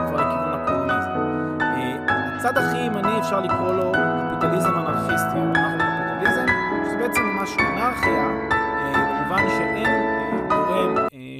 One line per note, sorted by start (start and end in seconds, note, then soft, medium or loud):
0.00 0.71 E2 medium
0.00 0.65 E3 soft
0.00 0.65 B3 soft
0.00 0.66 G#4 soft
0.00 0.71 C#5 medium
0.00 0.20 D#5 medium
0.00 0.19 B5 medium
0.00 0.71 C#6 medium
0.00 0.21 D#6 medium
0.18 0.65 E5 medium
0.18 0.64 B5 medium
0.18 0.67 E6 medium
0.67 1.15 F#2 medium
0.67 0.90 D#5 medium
0.67 0.89 D#6 medium
0.89 1.59 F#5 medium
0.89 1.59 D#6 medium
0.89 1.60 F#6 medium
1.14 2.07 D#3 soft
1.14 2.07 B3 soft
1.14 2.07 A4 soft
1.60 2.07 A5 medium
1.60 2.07 F#6 medium
1.60 2.09 A6 medium
2.08 2.56 G#1 soft
2.08 2.53 G#5 medium
2.08 2.53 E6 medium
2.08 2.56 G#6 medium
2.56 3.47 E3 soft
2.56 3.47 B3 soft
2.56 3.48 G#4 soft
2.56 3.01 F#5 medium
2.56 3.04 F#6 medium
3.04 3.48 E5 medium
3.04 3.48 B5 medium
3.04 3.48 E6 medium
3.49 3.95 G#1 medium
3.49 3.93 E5 medium
3.49 3.93 B5 medium
3.49 3.95 E6 medium
3.94 4.39 E3 soft
3.94 4.39 B3 soft
3.94 4.40 G#4 soft
3.94 4.39 F#5 medium
3.94 4.42 F#6 medium
4.41 4.84 E3 soft
4.41 4.85 B3 soft
4.41 4.85 G#4 soft
4.41 4.64 E5 medium
4.41 4.63 E6 medium
4.65 5.07 E5 medium
4.65 5.07 C#6 medium
4.65 5.09 E6 medium
4.88 5.32 A1 medium
5.09 5.53 F#5 medium
5.09 5.56 F#6 medium
5.34 6.23 E3 soft
5.34 6.24 C#4 soft
5.34 6.24 E4 soft
5.55 5.79 G#5 medium
5.55 5.80 G#6 medium
5.80 6.23 A5 medium
5.80 6.23 E6 medium
5.80 6.26 A6 medium
6.25 6.71 B1 medium
6.25 6.47 G#5 medium
6.25 6.48 G#6 medium
6.48 7.13 B5 medium
6.48 7.13 G#6 medium
6.48 7.15 B6 loud
6.71 7.58 G#3 soft
6.71 7.58 D4 soft
6.71 7.58 E4 soft
7.16 7.59 D6 medium
7.16 7.59 B6 medium
7.16 7.61 D7 loud
7.58 8.05 C#2 medium
7.58 8.02 C#6 medium
7.58 8.02 A6 medium
7.58 8.05 C#7 loud
8.03 8.92 A3 soft
8.03 8.92 C#4 soft
8.03 8.93 E4 medium
8.03 8.47 B5 medium
8.03 8.50 B6 loud
8.51 8.93 A5 medium
8.51 8.93 E6 medium
8.51 8.92 A6 loud
8.94 9.39 C#2 medium
8.94 9.37 A5 medium
8.94 9.37 E6 medium
8.94 9.39 A6 loud
9.38 9.83 A3 soft
9.38 9.83 C#4 soft
9.38 9.83 E4 soft
9.38 9.83 B5 medium
9.38 9.85 B6 loud
9.85 10.28 A3 soft
9.85 10.28 C#4 soft
9.85 10.29 E4 medium
9.85 10.08 A5 medium
9.85 10.09 A6 loud
10.32 10.75 B1 medium
10.50 10.95 D#5 medium
10.50 10.95 B5 medium
10.50 10.97 D#6 medium
10.76 11.09 A3 medium
10.76 11.09 C#4 soft
10.76 11.09 F#4 soft
10.96 11.09 E5 medium
10.96 11.09 E6 medium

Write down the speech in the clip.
כבר לכיוון הקומוניזם. אה, הצד הכי ימני אפשר לקרוא לו קפיטליזם אנרכיסטי או אנרכו-קפיטליזם, שזה בעצם ממש אנרכיה, אה, במובן שאין אה, גורם אה,